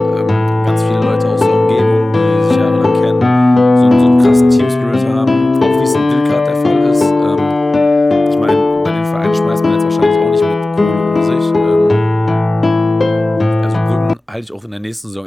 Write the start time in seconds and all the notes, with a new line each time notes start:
Already playing: A2 E3 C4 A4
0.29 A2
0.67 E3
1.02 C4
1.41 A4
1.78 A2
2.14 E3
2.50 C4
2.84 A4
3.21 B2
3.57 B3
3.91 E4
4.24 G#4
4.59 C3
4.93 C4
5.27 E4
5.61 A4
5.95 D3
6.29 D4
6.65 F4
7.01 A4
7.38 D3
7.74 D4
8.11 F4
8.48 A4
8.85 E3
9.23 G#3
9.64 E4
10.02 G#4
10.42 E3
10.77 G#3
11.15 E4
11.54 G#4
11.90 A2
12.28 E3
12.63 E4
13.00 C5
13.40 A2
13.74 E3
14.09 E4